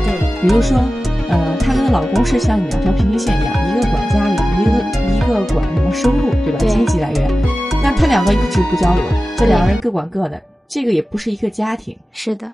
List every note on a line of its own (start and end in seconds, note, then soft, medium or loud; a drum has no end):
0.00 0.11 G#1 medium
0.00 0.75 G#3 medium
0.00 0.17 F#4 medium
0.00 5.17 F#4 medium
0.00 0.75 B4 medium
0.00 0.50 F5 loud
0.08 0.12 G#4 loud
0.21 0.45 D#4 medium
0.21 0.32 G#4 medium
0.21 kick loud
0.36 0.40 G#5 medium
0.49 0.64 G#1 medium
0.49 0.73 C#4 medium
0.49 0.56 D#4 medium
0.49 2.44 D#5 medium
0.49 closed hi-hat medium
0.49 low woodblock medium
0.63 0.80 D#1 loud
0.63 0.73 F#4 medium
0.76 2.97 D#3 medium
0.76 1.01 A#3 loud
0.76 2.97 C#4 medium
0.76 0.84 C#4 medium
0.76 kick loud
1.05 1.22 D#1 loud
1.05 1.29 D#4 medium
1.05 1.12 D#4 medium
1.05 closed hi-hat medium
1.19 1.26 C#4 medium
1.32 1.56 C#4 medium
1.32 1.43 C#5 medium
1.32 kick loud
1.32 low woodblock medium
1.47 1.54 D#4 medium
1.60 1.77 D#1 medium
1.60 1.84 A#3 medium
1.60 1.67 D#5 medium
1.60 closed hi-hat medium
1.74 1.78 F#4 loud
1.88 2.11 C#4 loud
1.88 1.98 F#4 medium
1.88 kick medium
2.02 2.06 F#5 medium
2.16 2.33 D#1 loud
2.16 2.39 F4 medium
2.16 2.23 A#4 medium
2.16 closed hi-hat medium
2.16 low woodblock medium
2.30 2.37 F#4 medium
2.44 2.48 C#4 medium
2.44 2.67 D#4 medium
2.44 kick loud
2.71 2.80 D#1 loud
2.71 2.95 C#4 medium
2.71 2.82 D#4 medium
2.71 closed hi-hat medium
2.86 3.02 F#1 medium
2.86 2.93 F#4 medium
2.99 5.20 G#3 medium
2.99 3.23 A#3 medium
2.99 5.20 A#3 medium
2.99 3.06 C#4 medium
2.99 kick loud
3.13 3.20 F#4 medium
3.27 3.44 F#1 loud
3.27 3.50 D#4 medium
3.27 3.79 G#5 loud
3.27 closed hi-hat medium
3.41 3.48 C#4 medium
3.54 3.78 C#4 medium
3.54 3.65 C#5 medium
3.54 kick loud
3.54 low woodblock medium
3.69 3.76 F#4 medium
3.82 4.00 F#1 medium
3.82 4.06 A#3 medium
3.82 3.90 F#5 medium
3.82 4.90 G#5 loud
3.82 closed hi-hat medium
3.97 4.01 G#4 loud
4.10 4.34 C#4 medium
4.10 4.21 G#4 medium
4.10 kick loud
4.25 4.29 G#5 medium
4.38 4.55 F#1 loud
4.38 4.45 C#4 medium
4.38 4.62 F4 medium
4.38 closed hi-hat medium
4.38 low woodblock medium
4.52 4.62 F#4 medium
4.66 4.73 C#4 medium
4.66 4.89 D#4 medium
4.66 kick loud
4.80 4.87 F#4 medium
4.93 5.02 F#1 medium
4.93 5.17 C#4 medium
4.93 5.21 F5 loud
4.93 closed hi-hat medium
5.07 5.24 F#1 loud
5.07 5.14 C#4 medium
5.21 5.45 B3 medium
5.21 7.42 B3 medium
5.21 7.41 C#4 medium
5.21 7.42 D#4 medium
5.21 5.32 C#5 medium
5.21 5.49 D#5 medium
5.21 kick loud
5.21 low woodblock medium
5.36 5.42 D#4 medium
5.49 5.66 F#1 medium
5.49 5.73 D#4 medium
5.49 6.60 C#5 medium
5.49 5.56 D#5 medium
5.49 closed hi-hat medium
5.63 5.67 F#4 loud
5.77 6.00 C#4 medium
5.77 5.87 F#4 medium
5.77 kick loud
5.91 5.95 F#5 medium
6.04 6.22 F#1 medium
6.04 6.28 B3 medium
6.04 6.12 C#4 medium
6.04 closed hi-hat medium
6.04 low woodblock medium
6.18 6.29 D#4 medium
6.32 6.56 C#4 medium
6.32 6.39 C#4 medium
6.32 kick loud
6.46 6.53 D#4 medium
6.60 6.77 F#1 loud
6.60 6.84 F4 medium
6.60 closed hi-hat medium
6.74 6.81 C#4 medium
6.87 7.11 D#4 medium
6.87 6.98 C#5 medium
6.87 kick loud
6.87 low woodblock medium
7.02 7.09 D#4 medium
7.15 7.31 F#1 medium
7.15 7.39 C#4 medium
7.15 7.23 D#5 medium
7.15 closed hi-hat medium
7.29 7.47 G#1 loud
7.29 7.34 F#4 loud
7.43 9.64 G#3 medium
7.43 7.67 B3 loud
7.43 9.80 F#4 medium
7.43 7.54 G#4 medium
7.43 9.64 B4 medium
7.43 7.96 C#6 loud
7.43 kick loud
7.57 7.62 G#5 medium
7.71 7.89 G#1 loud
7.71 7.95 D#4 medium
7.71 7.78 D#4 medium
7.71 closed hi-hat medium
7.71 low woodblock medium
7.86 7.96 F#4 medium
7.99 8.23 C#4 medium
7.99 8.06 D#4 medium
7.99 8.51 B5 loud
7.99 kick loud
8.13 8.20 F#4 medium
8.27 8.44 G#1 medium
8.27 8.51 B3 medium
8.27 closed hi-hat medium
8.41 8.48 D#4 medium
8.55 8.79 D#4 medium
8.55 8.65 D#5 medium
8.55 9.11 A#5 loud
8.55 kick loud
8.55 low woodblock medium
8.69 8.76 F#4 medium
8.83 9.00 G#1 loud
8.83 9.07 F#4 medium
8.83 8.90 F#5 medium
8.83 closed hi-hat medium
8.97 9.01 G#4 loud
9.11 9.34 D#4 medium
9.11 9.21 G#4 medium
9.11 9.66 G#5 loud
9.11 kick loud
9.25 9.29 G#5 medium
9.38 9.54 G#1 loud
9.38 9.62 C#4 medium
9.38 9.45 D#4 medium
9.38 closed hi-hat medium
9.38 low woodblock medium
9.52 9.69 D#1 loud
9.52 9.63 F#4 medium
9.66 9.80 D#3 medium
9.66 9.80 A#3 medium
9.66 9.80 C#4 medium
9.66 9.73 C#4 medium
9.66 9.80 F#5 loud
9.66 kick loud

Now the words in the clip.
对，比如说，呃，她跟她老公是像两条平行线一样，一个管家里，一个、嗯一个管什么收入，对吧？对经济来源。那他两个一直不交流，这两个人各管各的，这个也不是一个家庭，是的。